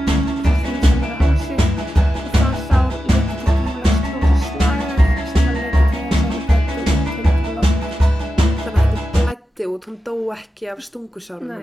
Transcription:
Already playing: C#4
0.06 D2 A2 E3 G3 C#4 E4 C#5 E5 A5, kick, snare, hi-hat pedal
0.25 G3 C#4 E4 C#5 E5 A5, snare
0.36 snare
0.44 E2 B2 E3 G#3 D4 E4 B4 E5 G#5, kick, snare
0.63 E3 G#3 C#4 D4 E4 B4 E5 G#5, muted upright bass stroke, snare
0.73 snare
0.81 B1 E2 B2 E3 G#3 D4 E4 B4 E5 F#5, kick, snare, hi-hat pedal
1.00 G#3 D4 E4 B4 E5 G#5, muted upright bass stroke, snare
1.04 E3
1.19 D2 E3 G#3 D4 B4 E5 F#5, kick, snare
1.23 E4
1.38 G#3 D4 E4 B4 E5 G#5, muted upright bass stroke, snare
1.42 E3
1.57 E2 F#2 B2 E3 G#3 D4 E4 B4 E5 B5, kick, snare, hi-hat pedal
1.76 E3 G#3 D4 E4 B4 E5 G#5, muted upright bass stroke, snare
1.87 snare
1.95 E2 B2 E3 G#3 D4 E4 B4 E5 G#5, kick, snare
2.14 E3 G#3 D4 E4 B4 E5 G#5, muted upright bass stroke, snare
2.25 snare
2.32 E2 G#2 B2 E3 G#3 D4 E4 B4 E5 F#5, kick, snare, hi-hat pedal
2.51 G#3 D4 E4 B4 E5 G#5, muted upright bass stroke, snare
2.55 E3
2.70 F#2 E3 G#3 D4 B4 E5 G#5, kick, snare
2.74 E4
2.89 E3 G#3 D4 E4 B4 E5 G#5, muted upright bass stroke, snare
3.08 E2 G#2 B2 E3 G#3 D4 E4 B4 E5 F#5, kick, snare, hi-hat pedal
3.27 E3 G#3 D4 E4 B4 E5 G#5, muted upright bass stroke, snare
3.37 snare
3.46 A2 E3 G3 C#4 E4 C#5 E5 A5, kick, snare
3.64 C#4 E4 C#5 E5 A5, muted upright bass stroke, snare
3.68 G3
3.84 E2 A2 E3 G3 C#4 E4 C#5 E5 F#5, kick, snare, hi-hat pedal
4.02 G3 C#4 E4 C#5 E5 A5, muted upright bass stroke, snare
4.21 C#2 E3 G3 C#4 E4 C#5 E5 A5, kick, snare
4.40 G3 B3 C#4 E4 C#5 E5 A5, muted upright bass stroke, snare
4.59 A1 A2 E3 G3 A3 C#4 E4 C#5 E5 F#5, kick, snare, hi-hat pedal
4.78 G3 B3 C#4 E4 C#5 E5 A5, muted upright bass stroke, snare
4.88 snare
4.97 A#1 A#2 E3 G3 A#3 C#4 E4 C#5 E5 A#5, kick, snare
5.16 G3 C#4 E4 C#5 E5 A5, muted upright bass stroke, snare
5.26 snare
5.35 C2 A#2 E3 G3 C#4 E4 C#5 E5 A#5, kick, snare, hi-hat pedal
5.53 A#3 C#4 E4 C#5 E5 A5, muted upright bass stroke, snare
5.57 G3
5.73 C#2 E3 G3 C#4 E4 C#5 E5 A#5, kick, snare
5.91 G3 C#4 E4 C#5 E5 A#5, muted upright bass stroke, snare
6.10 D#2 A#2 E3 G3 C#4 E4 C#5 E5 A#5, kick, snare, hi-hat pedal
6.28 C#4 E4 C#5 E5 G5, muted upright bass stroke, snare
6.33 G3
6.39 snare
6.48 E2 B2 E3 G#3 D4 E4 B4 E5 G#5, kick, snare
6.66 G#3 C#4 D4 E4 B4 E5 G#5, muted upright bass stroke, snare
6.71 E3
6.77 snare
6.86 D2 E2 B2 E3 G#3 D4 E4 B4 E5 G#5, kick, snare, hi-hat pedal
7.05 E3 G#3 D4 E4 B4 E5 B5, muted upright bass stroke, snare
7.24 E2 E3 G#3 D4 B4 E5 G#5, kick, snare
7.28 E4
7.42 G#3 D4 E4 B4 E5 B5, muted upright bass stroke, snare
7.47 E3
7.62 E2 F#2 B2 E3 G#3 D4 E4 B4 E5 G#5, kick, snare, hi-hat pedal
7.81 E3 G#3 D4 E4 B4 E5 G#5, muted upright bass stroke, snare
7.91 snare
8.00 E2 G#2 B2 E3 G#3 D4 E4 B4 E5 B5, kick, snare
8.19 E3 G#3 D4 E4 B4 E5 G#5, muted upright bass stroke, snare
8.38 E2 A2 B2 E3 G#3 D4 E4 B4 E5 B5, kick, snare, hi-hat pedal
8.56 E3 G#3 D4 E4 B4 E5 G#5, muted upright bass stroke, snare
8.75 G#2 E3 G#3 D4 E4 B4 E5 G#5, kick, snare
8.95 E3 G#3 D4 E4 B4 E5 G#5, muted upright bass stroke, snare
9.14 E2 B2 E3 G#3 D4 E4 B4 E5 G#5, kick, snare, hi-hat pedal

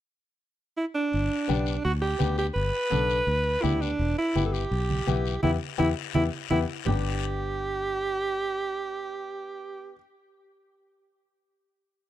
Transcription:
0.77 E4
0.95 D4
1.13 G1, long guiro
1.48 B1 B3 D4 G4, high conga, short guiro
1.66 short guiro
1.84 D2 F#4, long guiro
2.02 G4
2.19 D2 B3 D4 G4, high conga, short guiro
2.38 G4, short guiro
2.54 G1 B4, long guiro
2.90 B1 B3 D4 A4, high conga, short guiro
3.10 short guiro
3.27 D2, long guiro
3.62 D2 B3 D4 E4 G4, high conga, short guiro
3.82 D4, short guiro
3.99 E1, long guiro
4.18 E4
4.35 G1 B3 E4 G4, high conga, short guiro
4.46 A4
4.53 G4, short guiro
4.71 B1, long guiro
4.90 high conga
5.07 B1 B3 E4 G4, high conga, short guiro
5.26 short guiro
5.43 E2 B3 E4 G4, high conga, long guiro
5.78 E2 B3 E4 G4, high conga, long guiro
6.15 E2 B3 E4 G4, high conga
6.50 E2 B3 E4 G4, high conga, long guiro
6.85 G1 B3 D4 G4, low conga, long guiro

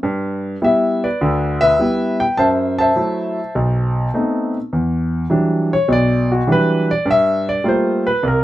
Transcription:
0.03 G2
0.62 G3 B3 E4 E5
1.04 B4 D5
1.21 D2 D3
1.61 B4 E5
1.79 G3 B3 E4
2.20 G5
2.37 F#2 C5 E5 A5
2.79 C5 E5 A5
2.96 F#3 A3 E4
3.55 B1
4.14 A3 B3 C4 D#4
4.73 E2
5.30 E3 F#3 G3 D4
5.73 C#5
5.88 B1 B2
5.93 D5
6.32 F#4
6.47 E3 F#3 G3 D4
6.52 B4
6.91 D5
7.06 G2
7.11 E5
7.49 D5
7.64 G3 A3 A#3 F4
7.69 C5
8.07 B4
8.23 C2
8.28 A#4

